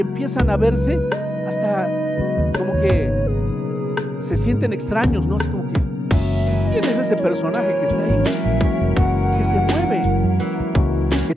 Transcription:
Already playing: tine electric piano C#3 F#3 G#3 A#3 F#4, ambient pad F#3 E4 A#4
0.38 fingered electric bass C#2, tine electric piano C#3 E3 G#3 B3, ambient pad D#4 B4, soft synth lead B4, kick
0.43 tine electric piano F#3 D#4
1.11 soft synth lead D#5, cross-stick
1.83 soft synth lead D#5
2.17 tine electric piano C#3 F#3 G#3 B3, muted fingered electric bass stroke
2.21 tine electric piano F#4
2.38 fingered electric bass D#2
2.54 soft synth lead C#5, muted fingered electric bass stroke, cross-stick
2.74 fingered electric bass D#2
2.88 fingered electric bass G#1, ambient pad B2 C#4 A#4, tine electric piano C#3 F#3 A#3 B3, kick
2.93 tine electric piano D#4
3.26 soft synth lead G#4
3.97 cross-stick
4.33 fingered electric bass G#1
4.52 fingered electric bass G#2
4.88 muted fingered electric bass stroke
5.02 fingered electric bass D#2, tine electric piano C#3 F#3 A#3 B3, kick
5.07 tine electric piano C#4
5.40 cross-stick
5.75 kick
6.09 fingered electric bass F#1, steel-string acoustic guitar F#2, tine electric piano E3 G#3 A#3 C#4, ambient pad F#3 E4 A#4, soft synth lead E5, kick, closed hi-hat, crash
6.14 tine electric piano F4
6.21 tine electric piano F#4
6.47 steel-string acoustic guitar E3
6.67 soft synth lead D#5
6.82 snare, closed hi-hat
7.18 soft synth lead C#5, closed hi-hat
7.54 steel-string acoustic guitar E3, closed hi-hat
7.88 tine electric piano E3 G#3 A#3 C#4, muted fingered electric bass stroke, closed hi-hat
7.93 tine electric piano F#4
8.10 fingered electric bass G#1
8.25 steel-string acoustic guitar E3 A#3 C#4, soft synth lead E5, snare, closed hi-hat
8.45 fingered electric bass A#1
8.59 tine electric piano E3 G#3 A#3 C#4, steel-string acoustic guitar C#4, kick
8.64 tine electric piano F#4
8.81 fingered electric bass F1
8.95 fingered electric bass F#1, steel-string acoustic guitar F#2, tine electric piano E3 G#3 A#3 C#4, soft synth lead F#5, kick, closed hi-hat
9.00 tine electric piano F#4
9.33 steel-string acoustic guitar E3
9.68 snare, closed hi-hat
10.04 fingered electric bass F#1, closed hi-hat
10.24 fingered electric bass F#2
10.40 steel-string acoustic guitar E3, closed hi-hat
10.60 muted fingered electric bass stroke
10.74 fingered electric bass C#2, tine electric piano E3 G#3 A#3 C#4, kick, closed hi-hat
10.78 tine electric piano F#4
11.11 steel-string acoustic guitar E3 A#3 C#4, snare, closed hi-hat

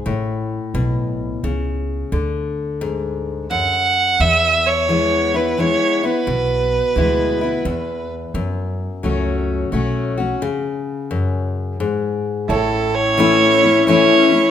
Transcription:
0.06 upright bass A1, steel-string acoustic guitar A2
0.74 upright bass B1, steel-string acoustic guitar B2
1.43 upright bass C#2, steel-string acoustic guitar C#3
2.12 upright bass D2, steel-string acoustic guitar D3
2.81 steel-string acoustic guitar G#2
3.50 steel-string acoustic guitar F#2, fiddle F#5
4.20 upright bass E2, steel-string acoustic guitar E2, fiddle E5
4.66 fiddle C#5
4.89 steel-string acoustic guitar E3 G#3 B3 E4
5.34 steel-string acoustic guitar B3 E4, fiddle B4
5.58 steel-string acoustic guitar E3 G#3 B3 E4, fiddle C#5
6.03 steel-string acoustic guitar B3 E4, fiddle B4
6.27 upright bass B1, steel-string acoustic guitar B2
6.96 upright bass D2, steel-string acoustic guitar E3 G#3 B3 E4
7.41 steel-string acoustic guitar B3 E4
7.65 upright bass E2, steel-string acoustic guitar E2
8.34 upright bass F#2, steel-string acoustic guitar F#2
9.03 upright bass C#2, steel-string acoustic guitar F#3 A3 C#4 F#4
9.72 upright bass B1, steel-string acoustic guitar F#3 A3 C#4 F#4
10.18 steel-string acoustic guitar C#4 F#4
10.42 steel-string acoustic guitar C#3
11.11 steel-string acoustic guitar F#2
11.80 steel-string acoustic guitar G#2
12.48 upright bass A1, steel-string acoustic guitar A2, string section A3 C#4 E4, grand piano E4 A4 C#5, fiddle A4
12.94 fiddle C#5
13.18 steel-string acoustic guitar E3 A3 C#4 E4
13.63 steel-string acoustic guitar C#4 E4
13.87 steel-string acoustic guitar E3 A3 C#4 E4, fiddle C#5
14.32 steel-string acoustic guitar C#4 E4

